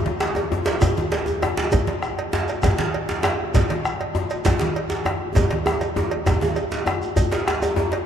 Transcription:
0.06 djembe slap, high conga
0.20 bombo rim, djembe slap, shekere
0.35 cowbell, djembe tone
0.52 djembe tone
0.66 cowbell, djembe slap, shekere
0.67 djembe slap
0.81 bombo rim, bombo low, cowbell, djembe tone, low conga, djembe bass, shekere
0.97 djembe slap, high conga, shekere
1.12 cowbell, djembe slap
1.26 djembe tone, shekere
1.42 bombo rim, cowbell, djembe tone
1.57 djembe slap
1.72 bombo low, cowbell, djembe tone, djembe bass, low conga, shekere
1.87 cowbell, djembe slap, high conga
2.02 bombo rim, djembe slap, shekere
2.19 cowbell
2.33 djembe slap, djembe tone
2.48 cowbell, djembe slap, shekere
2.63 bombo rim, bombo low, cowbell, djembe slap, low conga, djembe bass, shekere
2.78 bombo rim, djembe slap, high conga, shekere
2.94 cowbell
3.09 djembe slap, shekere
3.23 bombo rim, cowbell, djembe slap, djembe tone
3.40 djembe slap
3.54 bombo low, cowbell, djembe slap, djembe bass, low conga, shekere
3.70 cowbell, djembe slap, high conga
3.85 bombo rim, djembe slap, shekere
4.01 cowbell
4.15 djembe tone
4.30 cowbell, djembe slap, shekere
4.45 bombo rim, bombo low, cowbell, djembe slap, low conga, djembe bass, shekere
4.59 djembe slap, shekere
4.61 bombo rim, djembe slap, high conga
4.76 cowbell
4.90 djembe slap, shekere
5.05 bombo rim, cowbell, djembe tone
5.21 djembe slap
5.35 bombo low, cowbell, djembe slap, djembe tone, high conga, djembe bass, low conga, shekere
5.51 cowbell, djembe slap, high conga
5.66 bombo rim, djembe slap, djembe tone
5.81 bombo rim, cowbell, high conga, shekere
5.96 djembe slap, djembe tone, high conga
6.11 cowbell, high conga
6.26 bombo rim, bombo low, cowbell, high conga, djembe tone, djembe bass, low conga, shekere
6.41 djembe slap, djembe tone, high conga
6.56 cowbell, high conga, shekere
6.72 djembe slap, high conga, shekere
6.86 bombo rim, cowbell, djembe tone, shekere
7.02 bombo rim, shekere
7.16 bombo low, cowbell, djembe bass, shekere
7.32 cowbell, djembe slap, shekere
7.48 bombo rim, djembe slap
7.62 cowbell, djembe tone, shekere
7.76 djembe tone
7.92 cowbell, djembe slap

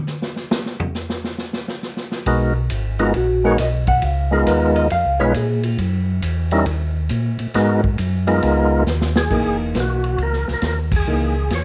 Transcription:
0.07 snare, hi-hat pedal
0.22 snare
0.36 snare
0.51 snare
0.66 snare
0.80 floor tom
0.95 snare, hi-hat pedal
1.10 snare
1.24 snare
1.38 snare
1.53 snare
1.68 snare
1.82 snare, hi-hat pedal
1.97 snare
2.12 snare
2.26 B1 G#3 B3 D#4 F#4 A#4, kick, ride
2.70 G#1, kick, hi-hat pedal, ride
2.99 G#3 B3 D#4 F4 F#4 A#4, ride
3.14 A#1 F#4, kick, ride
3.44 G#3 B3 D#4 F#4 A#4 C#5
3.58 B1 D#5, kick, snare, hi-hat pedal, ride
3.87 F#5, kick, ride
4.02 C#2 F5, kick, ride
4.31 G#3 B3 D#4 F4 G#4 A#4
4.46 D#2 B4, kick, hi-hat pedal, ride
4.76 D#5, ride
4.90 F2 F5, kick, ride
5.06 C#2
5.19 B1 G#3 B3 D#4 F4 B4 C#5
5.34 A#2 G#4, kick, hi-hat pedal, ride
5.63 F4, ride
5.78 F#2 E4, kick, ride
6.22 E2, kick, hi-hat pedal, ride
6.51 G3 C#4 D#4 E4 A#4, ride
6.66 D#2, kick, ride
7.09 A#2, kick, hi-hat pedal, ride
7.39 A#2, ride
7.54 G#2 G#3 B3 D#4 F#4 A#4, kick, snare, ride
7.84 kick
7.98 F#2, kick, hi-hat pedal, ride
8.27 G#3 B3 D#4 F4 A#4, ride
8.43 C#2, kick, ride
8.86 D#2, snare, hi-hat pedal
9.01 snare
9.16 G#4, snare
9.30 A#1 E3 A#3 D#4, kick, crash
9.46 F#1
9.60 E1
9.74 B1, kick, snare, hi-hat pedal, ride
9.80 F#4
10.04 ride
10.18 C#2, kick, ride
10.23 A#4
10.33 snare
10.48 C#2, snare
10.53 A#4
10.62 D#2, kick, snare, hi-hat pedal, ride
10.67 A#4
10.91 kick, crash
10.96 G#4
11.07 C#2 E3 A#3 D#4
11.50 E2, kick, snare, hi-hat pedal, ride
11.55 C#5

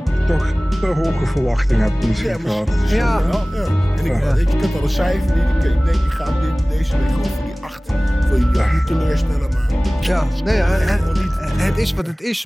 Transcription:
0.05 E1 E3 F#3 G#3 D#4 F#6, kick, closed hi-hat
0.39 kick, closed hi-hat
0.56 E6, kick
0.72 snare, closed hi-hat
1.03 F#1 E3 F#3 G#3 D#4, snare, closed hi-hat
1.37 kick, closed hi-hat
1.69 E3 F#3 G#3 D#4 F#6, kick, closed hi-hat
1.87 B1, closed hi-hat
2.02 snare, closed hi-hat
2.35 closed hi-hat
2.65 E1 E3 F#3 G#3 D#4 F#6, kick, closed hi-hat
3.00 kick, closed hi-hat
3.18 E6, snare
3.33 snare, closed hi-hat
3.64 F#1 E3 F#3 G#3 D#4, closed hi-hat
3.83 kick
3.98 closed hi-hat
4.29 F#6, kick, closed hi-hat
4.47 G#1 E3 F#3 G#3 D#4, closed hi-hat
4.63 snare, closed hi-hat
4.80 kick
4.94 C2 E3 B3 C4 D4, closed hi-hat
5.26 E3 B3 C4 D4 F#6, kick, closed hi-hat
5.61 kick, closed hi-hat
5.79 E6, kick
5.94 snare, closed hi-hat
6.24 B1 E3 B3 C4 D4, snare, closed hi-hat
6.59 kick, closed hi-hat
6.89 E3 B3 C4 D4 F#6, kick, closed hi-hat
7.09 C2, closed hi-hat
7.24 snare, closed hi-hat
7.56 closed hi-hat
7.88 C2 E3 B3 C4 D4 F#6, kick, closed hi-hat
8.07 closed hi-hat
8.22 kick, closed hi-hat
8.39 E6, snare
8.55 snare, closed hi-hat
8.86 B1 E3 B3 C4 D4, closed hi-hat
9.05 kick
9.20 closed hi-hat
9.52 F#6, kick, closed hi-hat
9.68 C2 E3 B3 C4 D4, closed hi-hat
9.84 snare, closed hi-hat
10.02 kick
10.17 closed hi-hat
10.48 E1 E3 F#3 G#3 D#4 F#6, kick, closed hi-hat
10.83 kick, closed hi-hat
10.99 E6, kick
11.15 snare, closed hi-hat
11.46 F#1 E3 F#3 G#3 D#4, snare, closed hi-hat
11.80 kick, closed hi-hat

